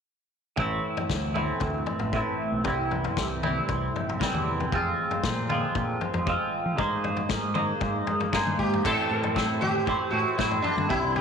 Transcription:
0.56 A1 A2 E3 A3 C4 E4, kick, floor tom
0.97 floor tom
1.10 D2, kick, snare
1.34 A2 E3 A3 C4 E4, floor tom, mid tom
1.60 D2, kick, floor tom
1.86 floor tom
1.99 A1, floor tom
2.13 A2 E3 A3 C4 E4, kick
2.52 B1
2.64 C2 C3 E3 G3 C4 E4, kick, floor tom
2.91 floor tom
3.04 floor tom
3.17 C2, kick, snare
3.43 C3 E3 G3 C4 E4, floor tom, mid tom
3.69 C2, kick, floor tom
3.96 floor tom
4.09 floor tom
4.20 C3 E3 G3 C4 E4, kick, snare
4.34 E2, mid tom
4.60 floor tom
4.72 F2 F3 G#3 C4 F4, kick, floor tom
5.11 floor tom
5.23 A#2, kick, snare
5.49 F3 G#3 C4 F4, floor tom, mid tom
5.75 A#2, kick, floor tom
6.01 floor tom
6.14 F2, floor tom
6.27 F3 G#3 C4 F4, kick
6.66 F3
6.77 G#2 G#3 A#3 D#4 G#4 C5, kick, floor tom
7.04 floor tom
7.17 floor tom
7.29 G#2, kick, snare
7.54 G#3 A#3 D#4 G#4 C5, floor tom, mid tom
7.81 G#2, kick, floor tom
8.07 floor tom
8.20 floor tom
8.33 G2 G#3 A#3 D#4 G#4 C5, kick, snare
8.47 mid tom
8.59 G#2 G4, kick
8.73 floor tom
8.83 A2 E3 A3 C4 E4 A4 C5, kick, floor tom, crash
9.11 A2
9.23 floor tom
9.35 A3 C4 E4 C5, kick, snare
9.61 G4, floor tom, mid tom
9.86 A2 E3 A3 C4 E4 C5, kick, floor tom
10.11 A2 A3 C4 E4 F#4 C5
10.38 A2 A3 C4 E4 C5, kick, snare
10.51 floor tom
10.62 C4 D4 E4 C5, floor tom
10.67 A3
10.77 G2, mid tom
10.88 C2 C3 E3 G3 C4 E4 C5, kick, floor tom
11.04 C2
11.16 G4, floor tom

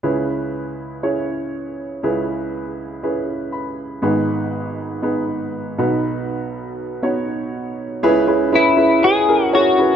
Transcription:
0.03 C#2 C#3 C#4 E4 G#4 B4
1.03 C#4 E4 G#4 C#5
2.03 C#2 C#3 C#4 E4 G#4 B4
3.03 C#4 E4 G#4 B4
3.52 B5
4.02 G#1 G#2 B3 D#4 G#4 B4
5.02 B3 D#4 G#4 B4
5.78 B1 B2 B3 D#4 F#4 B4
7.03 B3 D#4 F#4 C#5
8.03 C#2 C#3 C#4 E4 G#4 B4
8.27 C#4 E4 G#4 B4
8.52 C#4 E4 G#4 B4
8.76 C#4 E4 G#4 B4
9.02 C#4 E4 G#4 B4
9.28 C#4 E4 G#4 A#4
9.53 C#4 E4 F#4 G#4 C#5
9.77 C#4 E4 G#4 B4

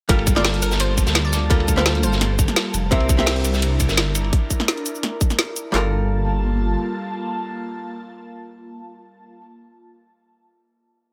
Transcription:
0.09 G1 G3 A#3 F4 A4 A#4 A5, kick, closed hi-hat, ride
0.19 ride
0.27 kick, closed hi-hat, ride, cabasa
0.35 G3 F4 A4 A#4 D5, snare
0.44 snare, closed hi-hat, open hi-hat
0.54 closed hi-hat
0.62 G1 A#4, closed hi-hat, ride, cabasa
0.71 snare, cabasa
0.80 C5, closed hi-hat, ride
0.97 kick, closed hi-hat, ride, cabasa
1.07 D2, snare, closed hi-hat, cabasa
1.15 snare, closed hi-hat, ride
1.25 D5
1.33 snare, closed hi-hat, ride, cabasa
1.50 G3 F4 A4 A#4, kick, closed hi-hat, ride
1.60 ride
1.68 kick, closed hi-hat, ride, cabasa
1.76 G3 F4 A4 A#4 C5, snare
1.86 snare, closed hi-hat, ride
1.95 closed hi-hat
2.03 G1 C5, closed hi-hat, ride, cabasa
2.13 snare, cabasa
2.21 snare, closed hi-hat, ride
2.39 kick, closed hi-hat, ride, cabasa
2.48 snare, closed hi-hat, cabasa
2.56 snare, closed hi-hat, ride
2.74 F1, closed hi-hat, ride, cabasa
2.91 C2 C4 D4 E4 G4 A#4 E5, kick, closed hi-hat, ride
3.00 ride
3.09 kick, closed hi-hat, ride, cabasa
3.17 C4 G4 A#4 E5, snare
3.26 snare, closed hi-hat, open hi-hat
3.36 closed hi-hat
3.44 C2, closed hi-hat, ride, cabasa
3.53 snare, cabasa
3.62 closed hi-hat, ride
3.80 kick, closed hi-hat, ride, cabasa
3.89 G1, snare, closed hi-hat, cabasa
3.97 snare, closed hi-hat, ride
4.15 closed hi-hat, ride, cabasa
4.24 ride
4.33 kick, closed hi-hat
4.50 kick, closed hi-hat, cabasa
4.60 snare
4.68 snare, closed hi-hat
4.77 closed hi-hat
4.86 closed hi-hat, cabasa
4.95 cabasa
5.03 snare, closed hi-hat
5.21 kick, closed hi-hat, cabasa
5.30 snare, closed hi-hat, cabasa
5.39 snare, closed hi-hat
5.56 closed hi-hat, cabasa
5.72 G1 G3 A#3 F4 A4 A5, snare, clap
5.76 A#4

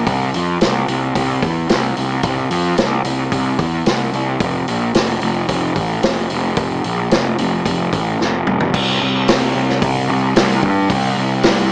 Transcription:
0.07 C2, kick, open hi-hat
0.34 F2, open hi-hat
0.61 C2, snare, open hi-hat
0.88 C2, open hi-hat
1.15 C2, kick, open hi-hat
1.42 E2, kick, open hi-hat
1.69 C2, snare, open hi-hat
1.97 C2, open hi-hat
2.23 C2, kick, open hi-hat
2.51 F2, open hi-hat
2.78 C2, snare, open hi-hat
3.04 C2, open hi-hat
3.32 C2, kick, open hi-hat
3.59 E2, kick, open hi-hat
3.86 C2, snare, open hi-hat
4.13 C2, open hi-hat
4.40 F1, kick, open hi-hat
4.68 A#1, open hi-hat
4.95 F1, snare, open hi-hat
5.21 F1, open hi-hat
5.49 F1, kick, open hi-hat
5.76 A1, kick, open hi-hat
6.03 F1, snare, open hi-hat
6.30 F1, open hi-hat
6.57 F1, kick, open hi-hat
6.84 A#1, open hi-hat
7.11 F1, snare, open hi-hat
7.38 F1, open hi-hat
7.66 F1, kick, open hi-hat
7.93 A1, kick, open hi-hat
8.21 F1, snare
8.47 F1, mid tom
8.60 floor tom
8.74 C2, kick, crash
9.01 C2
9.28 C2, snare, open hi-hat
9.55 C2
9.69 snare
9.82 C2, kick, open hi-hat
10.09 C2
10.36 C2, snare, open hi-hat
10.63 G2, kick
10.90 C2, kick, open hi-hat
11.18 C2
11.43 C2, snare, open hi-hat

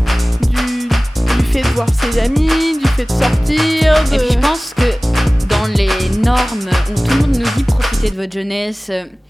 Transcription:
Already playing: A#1
0.08 clap, closed hi-hat, shaker
0.19 open hi-hat, shaker
0.32 closed hi-hat, shaker
0.43 D#1, kick, closed hi-hat, shaker
0.56 clap, closed hi-hat, shaker
0.67 open hi-hat, shaker
0.80 closed hi-hat, shaker
0.91 kick, clap, closed hi-hat, shaker
1.04 closed hi-hat, shaker
1.15 A#1, open hi-hat, shaker
1.28 clap, closed hi-hat, shaker
1.40 kick, closed hi-hat, shaker
1.53 closed hi-hat, shaker
1.63 C#2, clap, mid tom, open hi-hat, shaker
1.76 closed hi-hat, mid tom, shaker
1.88 kick, closed hi-hat, shaker
2.00 clap, shaker
2.12 D#1, open hi-hat, shaker
2.25 closed hi-hat, shaker
2.36 D#1, kick, closed hi-hat, shaker
2.49 clap, closed hi-hat, shaker
2.60 open hi-hat, shaker
2.73 closed hi-hat, shaker
2.85 kick, clap, closed hi-hat, shaker
2.98 closed hi-hat, shaker
3.09 A#1, open hi-hat, shaker
3.22 clap, closed hi-hat, shaker
3.33 kick, closed hi-hat, shaker
3.46 closed hi-hat, shaker
3.58 clap, mid tom, open hi-hat, shaker
3.70 closed hi-hat, shaker
3.81 A#1, kick, closed hi-hat, shaker
3.94 clap, shaker
4.06 D#1, open hi-hat, shaker
4.19 closed hi-hat, shaker
4.30 D#1, kick, closed hi-hat, shaker
4.43 clap, closed hi-hat, shaker
4.54 open hi-hat, shaker
4.67 closed hi-hat, shaker
4.78 kick, clap, closed hi-hat, shaker
4.91 closed hi-hat, shaker
5.03 A#1, open hi-hat, shaker
5.16 clap, closed hi-hat, shaker
5.27 kick, closed hi-hat, shaker
5.40 closed hi-hat, shaker
5.51 C#2, clap, mid tom, open hi-hat, shaker
5.64 closed hi-hat, mid tom, shaker
5.75 kick, closed hi-hat, shaker
5.89 clap, shaker
5.99 D#1, open hi-hat, shaker
6.13 closed hi-hat, shaker
6.23 D#1, kick, closed hi-hat, shaker
6.37 clap, open hi-hat, shaker
6.48 open hi-hat, shaker
6.61 closed hi-hat, shaker
6.72 kick, clap, closed hi-hat, shaker
6.86 closed hi-hat, shaker
6.96 A#1, mid tom, open hi-hat, shaker
7.09 clap, closed hi-hat, shaker
7.20 kick, closed hi-hat, mid tom, shaker
7.34 closed hi-hat, shaker
7.45 clap, mid tom, open hi-hat, shaker
7.57 kick, closed hi-hat, shaker
7.68 kick, closed hi-hat, shaker
7.82 clap, closed hi-hat, shaker
7.93 D#1, open hi-hat, shaker
8.06 closed hi-hat, shaker

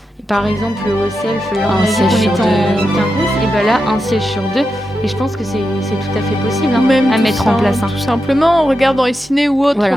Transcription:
0.33 G1 G2 B3 D5 D6
0.44 D4 B4 C6
0.55 B3 D5 B5
0.66 D4 B4
0.75 G1 G2 B3 D5 A5
0.85 D4 B4 B5
0.94 B3 D5 G5
1.03 D4 B4
1.15 G1 G2 B3 D5 A5
1.24 D4 B4 B5
1.35 B3 D5 A5
1.45 D4 B4
1.55 G1 G2 G4 C5 E5 G5
1.64 E4 E5
1.74 G4 C5 B5
1.85 E4 E5
1.96 G1 G2 G4 C5 A5
2.05 E4 E5
2.15 G4 C5
2.25 E4 E5 G5
2.35 G1 G2 G4 C5 F#5
2.45 E4 E5
2.55 G4 C5
2.65 E4 E5
2.76 G1 G2 D4 B4 E6
2.88 D6
2.97 C6
3.16 C2 C3 E4 C5 E5 B5
3.30 C6
3.40 A5
3.59 D2 D3 F#4 C5 D5 C6
3.71 B5
3.82 A5
4.03 G1 G2 G4 B4 G5
4.48 D5
4.61 C5
4.72 B4
4.94 A4
5.07 B4
5.17 G4
5.40 G1 G2 G3 D4 G4 B4 G5

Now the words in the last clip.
Par exemple, au self, là on Un a vu qu'on était en deux. quinconce, et ben là un siège sur deux, et je pense que c'est tout à fait possible hein, même à mettre en place. hein. Tout simplement, on regarde dans les ciné ou Voilà.